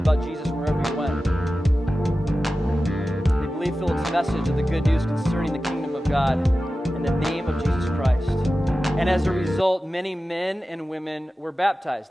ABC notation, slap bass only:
X:1
M:4/4
L:1/16
Q:"Swing 16ths" 1/4=75
K:Gm
V:1 name="Slap bass" clef=bass
z3 G,,, z D,, F,,2 z G,,,2 G,,,2 D,, G,,2 | D,, z2 D,, z A,,, C,,2 A,,2 A,,, z3 G,,, F,, | z3 G,,, z D,, F,,2 z G,,,2 G,,,2 D,, G,,2 |]